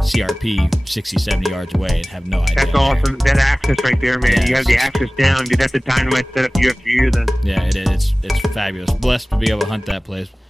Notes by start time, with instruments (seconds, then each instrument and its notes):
0.14 kick, closed hi-hat, claves
0.29 cross-stick, closed hi-hat
0.58 fm bass D2, claves
0.73 kick, closed hi-hat
0.87 closed hi-hat
1.09 shaker
1.16 kick
1.31 fm bass G1, cross-stick, closed hi-hat, claves
1.45 cross-stick, closed hi-hat
1.75 kick
1.89 fm bass D1, closed hi-hat, high tom
2.04 closed hi-hat, claves
2.33 fm bass G1, claves
2.47 closed hi-hat, claves
2.62 cross-stick, closed hi-hat
2.77 fm bass B1, kick
2.91 fm bass G1, claves
3.06 closed hi-hat
3.20 fm bass A#1, closed hi-hat
3.35 kick, shaker
3.64 fm bass A#1, cross-stick, closed hi-hat, claves
3.69 claves
3.74 claves
3.78 cross-stick, closed hi-hat, claves
3.83 claves
3.88 claves
3.93 kick
4.22 fm bass F1, closed hi-hat
4.27 closed hi-hat
4.32 closed hi-hat
4.37 fm bass F1, kick, closed hi-hat
4.42 closed hi-hat
4.46 closed hi-hat
4.66 fm bass A#1
4.80 closed hi-hat, claves
4.95 kick, cross-stick, closed hi-hat
5.24 fm bass F2, claves
5.39 closed hi-hat
5.46 closed hi-hat
5.53 kick, closed hi-hat
5.61 closed hi-hat
5.68 shaker
5.97 fm bass A#1, kick, cross-stick, closed hi-hat, claves
6.11 cross-stick, closed hi-hat
6.55 fm bass F1, kick, closed hi-hat, high tom
6.70 closed hi-hat, claves
6.99 fm bass A#1, claves
7.13 kick, closed hi-hat
7.28 cross-stick, closed hi-hat
7.42 fm bass D2
7.57 fm bass A#1, kick, claves
7.72 closed hi-hat
7.86 fm bass G1, kick, closed hi-hat
8.01 shaker
8.30 fm bass G1, cross-stick, closed hi-hat, claves
8.35 claves
8.40 claves
8.44 kick, cross-stick, closed hi-hat
8.88 fm bass D1, kick, closed hi-hat
9.03 fm bass D1, closed hi-hat
9.32 fm bass G1
9.46 kick, closed hi-hat, claves
9.61 cross-stick, closed hi-hat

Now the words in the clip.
CRP 60, 70 yards away and have no idea. That's I'm there. awesome. That access right there, man. Yeah, you have the access down, dude. That's a dynamite setup year after year. Then Yeah, it is. It's fabulous. Blessed to be able to hunt that place.